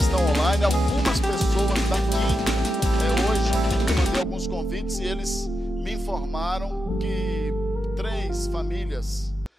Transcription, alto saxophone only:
0.00 0.17 A#4 loud
0.17 0.50 G#4 medium
1.06 1.14 E4 loud
1.23 1.90 G4 loud
1.94 3.84 G4 loud
3.88 4.05 F#4 medium
4.06 4.25 G4 medium
4.23 4.95 A4 medium
4.94 5.48 G4 medium
5.47 6.53 F4 medium
6.70 6.89 G4 medium
6.88 7.78 A4 loud
7.76 8.13 A#4 loud
8.12 8.29 G4 medium
8.29 8.96 F4 medium

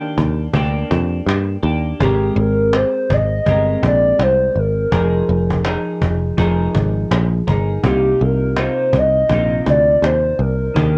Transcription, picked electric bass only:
0.18 0.47 D#2 medium
0.54 0.83 D2 loud
0.91 1.20 F2 medium
1.26 1.56 G2 medium
1.63 1.93 D#2 medium
2.00 2.30 G#1 loud
2.36 2.83 G#1 loud
3.10 3.39 G#1 medium
3.46 3.76 G1 medium
3.83 4.12 A#1 medium
4.19 4.49 C2 medium
4.56 4.85 G#1 medium
4.92 5.21 F1 medium
5.29 5.76 F1 medium
6.01 6.31 F1 medium
6.38 6.67 F1 loud
6.75 7.04 G#1 medium
7.11 7.40 A#1 medium
7.48 7.77 G1 medium
7.83 8.13 C2 loud
8.21 8.68 C2 medium
8.93 9.23 C2 medium
9.29 9.59 A#1 medium
9.66 9.96 D2 medium
10.02 10.32 D#2 medium
10.39 10.69 C2 medium
10.76 10.98 D#2 medium

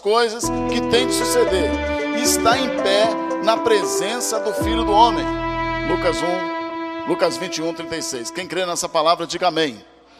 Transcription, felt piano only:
0.43 0.68 E4 medium
0.96 1.21 G4 medium
1.21 1.46 B4 medium
1.47 1.72 D5 medium
1.74 1.99 D4 medium
2.25 2.41 F#4 medium
2.52 2.77 C5 medium
2.78 3.03 E5 medium
3.04 3.29 E4 medium
3.56 3.81 E4 medium
3.82 4.07 G4 loud
4.09 4.24 B4 medium
4.35 4.60 D4 medium
4.61 4.85 E4 medium

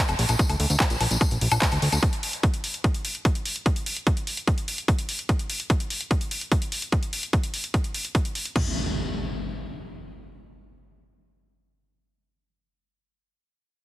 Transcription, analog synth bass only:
0.09 0.15 F1 medium
0.19 0.25 A#1 loud
0.29 0.35 A#1 medium
0.49 0.56 D2 medium
0.60 0.66 D2 loud
0.70 0.76 D2 medium
0.90 0.97 A#1 medium
1.01 1.07 A#1 medium
1.11 1.17 A#1 loud
1.31 1.37 A#1 medium
1.41 1.48 A#1 loud
1.52 1.58 A#1 medium
1.72 1.78 D2 medium
1.82 1.89 D2 loud
1.92 1.99 D2 medium

